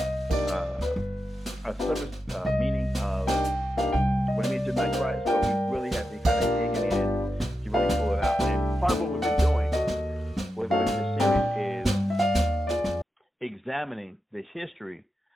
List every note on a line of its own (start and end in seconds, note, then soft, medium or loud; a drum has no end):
0.00 0.76 C2 medium
0.00 0.32 D#5 medium
0.30 0.45 A#3 soft
0.30 0.45 D4 soft
0.30 0.45 D#4 soft
0.30 0.45 G4 soft
0.30 0.82 D5 medium
0.30 kick medium
0.30 ride medium
0.47 hi-hat pedal soft
0.78 0.94 D2 medium
0.78 1.43 B4 medium
0.78 snare soft
0.96 2.25 G1 medium
0.96 brush sweep soft
0.96 kick soft
1.46 snare soft
1.46 hi-hat pedal soft
1.79 1.94 B3 medium
1.79 1.94 D4 medium
1.79 1.94 F4 soft
1.79 1.94 G4 medium
1.79 snare soft
1.95 snare medium
1.95 hi-hat pedal soft
2.12 snare soft
2.27 2.43 B1 medium
2.27 snare soft
2.45 3.90 C2 medium
2.45 3.24 D#5 medium
2.45 brush sweep soft
2.45 kick soft
2.95 snare medium
2.95 hi-hat pedal soft
3.27 3.42 A#3 soft
3.27 3.42 D4 medium
3.27 3.42 D#4 medium
3.27 3.43 G4 medium
3.27 3.74 G5 medium
3.27 snare medium
3.27 ride medium
3.44 hi-hat pedal soft
3.77 3.92 A#3 medium
3.77 3.92 D4 soft
3.77 3.92 D#4 soft
3.77 3.92 G4 medium
3.77 3.94 F5 medium
3.77 snare soft
3.93 5.22 C2 medium
3.93 4.27 G5 medium
3.93 brush sweep soft
3.93 kick soft
4.28 4.38 D#5 medium
4.40 4.44 C#5 soft
4.40 4.94 D5 medium
4.40 snare medium
4.40 hi-hat pedal soft
4.76 4.91 A#3 soft
4.76 4.91 D4 soft
4.76 4.91 D#4 soft
4.76 4.92 G4 medium
4.76 5.27 A#4 medium
4.76 5.23 F5 medium
4.76 snare soft
4.92 5.32 C5 medium
4.92 snare soft
4.92 hi-hat pedal soft
5.25 5.40 A#3 medium
5.25 5.40 D4 soft
5.25 5.41 F4 soft
5.25 5.41 G4 soft
5.25 6.22 A#4 medium
5.25 6.22 D5 medium
5.25 6.22 G5 medium
5.25 muted upright bass stroke soft
5.25 snare soft
5.42 5.73 G2 medium
5.42 brush sweep soft
5.42 kick soft
5.42 snare soft
5.74 muted upright bass stroke soft
5.91 6.40 D2 medium
5.91 kick soft
5.91 snare medium
5.91 hi-hat pedal medium
6.25 6.88 A#4 medium
6.25 6.74 D5 medium
6.25 6.72 F5 loud
6.25 kick medium
6.25 ride medium
6.40 6.89 A#1 medium
6.40 6.91 A#3 medium
6.40 6.90 D4 soft
6.40 6.75 F4 medium
6.40 6.91 G4 medium
6.40 hi-hat pedal medium
6.74 6.90 F4 soft
6.74 7.38 B4 soft
6.74 7.37 D5 medium
6.74 snare soft
6.90 7.39 G1 medium
6.90 7.21 B3 medium
6.90 7.21 D4 medium
6.90 7.21 F4 medium
6.90 7.21 G4 medium
6.90 brush sweep soft
6.90 kick soft
6.90 snare soft
7.40 7.88 B1 medium
7.40 kick soft
7.40 snare soft
7.73 7.88 B3 medium
7.73 7.88 D4 medium
7.73 7.89 F4 medium
7.73 7.89 G4 medium
7.73 8.36 B4 medium
7.73 8.22 D5 medium
7.73 8.20 F5 loud
7.89 8.20 D2 medium
7.89 kick soft
7.89 snare medium
7.89 hi-hat pedal medium
8.22 9.18 D5 medium
8.22 9.18 E5 medium
8.22 9.18 G5 medium
8.22 muted upright bass stroke soft
8.22 kick soft
8.22 snare soft
8.39 8.87 C2 medium
8.39 8.69 A3 medium
8.39 8.69 D4 medium
8.39 8.70 E4 medium
8.39 8.70 G4 medium
8.39 brush sweep soft
8.39 kick soft
8.39 snare soft
8.88 9.37 E2 medium
8.88 9.19 A3 medium
8.88 9.19 D4 medium
8.88 9.19 E4 medium
8.88 9.19 A4 medium
8.88 kick soft
8.88 snare medium
8.88 hi-hat pedal medium
9.22 9.73 A4 medium
9.22 9.85 D5 medium
9.22 9.73 F#5 loud
9.22 snare soft
9.38 9.86 D2 medium
9.38 kick soft
9.38 snare medium
9.38 hi-hat pedal medium
9.72 10.35 F#4 soft
9.72 10.35 A4 soft
9.72 10.34 D#5 medium
9.72 snare soft
9.87 10.36 D#2 medium
9.87 brush sweep soft
9.87 kick soft
9.87 snare soft
10.37 10.85 F#2 medium
10.37 kick soft
10.37 snare soft
10.70 10.85 A3 medium
10.70 10.85 C#4 soft
10.70 10.86 D#4 soft
10.70 10.85 F#4 medium
10.70 11.34 A4 medium
10.70 11.34 C#5 medium
10.70 11.22 F5 loud
10.86 11.35 G#2 medium
10.86 kick soft
10.86 snare medium
10.86 hi-hat pedal soft
11.19 11.34 G3 medium
11.19 11.35 C4 medium
11.19 11.35 D4 medium
11.19 11.35 G4 medium
11.19 12.07 D5 medium
11.19 12.13 G5 medium
11.19 snare medium
11.19 ride medium
11.35 11.84 A#2 medium
11.35 brush sweep medium
11.85 12.33 G2 medium
11.85 kick soft
11.85 snare medium
11.85 hi-hat pedal soft
12.10 12.19 E5 medium
12.19 12.66 D5 medium
12.19 12.70 F5 loud
12.19 snare soft
12.35 12.83 D#2 medium
12.35 kick soft
12.35 snare medium
12.35 hi-hat pedal medium
12.67 13.02 F4 soft
12.67 13.02 G#4 soft
12.67 13.02 D5 medium
12.67 snare soft
12.84 13.02 F2 medium
12.84 brush sweep soft
12.84 kick soft
12.84 snare soft